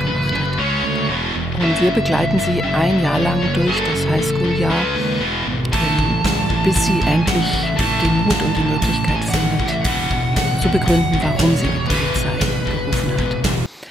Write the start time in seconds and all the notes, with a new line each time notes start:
Already playing: B4
0.06 A1 F#2 C#3
0.32 F#1 F#2 C#3
0.58 C#2 C#3 G#3 C#4 C#5
0.83 D2 C#3 G#3
1.09 E1 E2 B2 E3
1.34 E1 E2 B2
1.60 F#1 F#2 C#3 F#3 E5
1.86 F#1 F#2 C#3
2.12 A1 F#2 C#3
2.37 F#1 F#2 C#3
2.63 F#1 F#2 C#3 E5
2.89 F#1 F#2 C#3
3.04 D5
3.15 F#1 F#2 C#3 C#5
3.42 F#1 F#2 C#3
3.54 B4
3.67 F#1 F#2 C#3 F#3 A4
3.92 F#1 F#2 C#3
4.18 A1 F#2 C#3
4.44 F#1 F#2 C#3
4.70 C#2 C#3 G#3 C#4 B4
4.95 D#2 C#3 G#3
5.20 E1 E2 B2 E3
5.47 G#1 E2 B2
5.72 A1 A2 E3 A3 A5, kick, open hi-hat
5.97 A1 A2 E3, kick
6.24 C#2 A2 E3, kick, snare, open hi-hat
6.49 A1 A2 E3, kick
6.74 A1 A2 E3 A5, kick, open hi-hat
7.01 A1 A2 E3, kick
7.13 G#5
7.26 A1 A2 E3 F#5, kick, snare, open hi-hat
7.52 A1 A2 E3, kick
7.63 E5
7.76 A1 A2 E3 A3 A5, kick, open hi-hat
8.04 A1 A2 E3, kick
8.30 C#2 A2 E3, kick, snare, open hi-hat
8.55 A1 A2 E3, kick
8.78 A1 A2 A5, open hi-hat
8.82 E3, kick
9.07 A1 A2 E3, kick
9.16 G#5
9.30 F#5, open hi-hat
9.34 A1 A2 E3, kick, snare
9.59 A1 A2 E3, kick
9.68 E5
9.81 E1 E2 B2 E3 F#5, kick, open hi-hat
10.11 E1 E2 B2, kick
10.36 G#1 E2 B2, kick, snare, open hi-hat
10.62 E1 E2 B2, kick
10.84 E1 E2 B2 F#5, open hi-hat
10.88 kick
11.12 E1 E2 B2, kick
11.22 E5
11.36 E1 E2 B2 C#5, kick, snare, open hi-hat
11.64 E1 E2 B2, kick
11.88 E1 E2 B2 E3 B4, kick, open hi-hat
12.15 E1 E2 B2, kick
12.40 G#1 E2 B2, kick, snare, open hi-hat
12.66 E1 E2 B2, kick
12.92 E1 E2 B2, kick, open hi-hat
13.18 E1 E2 B2, kick
13.44 E1 E2 B2, kick, snare, open hi-hat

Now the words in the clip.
gemacht hat. Und wir begleiten sie ein Jahr lang durch das Highschool-Jahr, ähm, bis sie endlich den Mut und die Möglichkeit findet, zu begründen, warum sie die Polizei gerufen hat.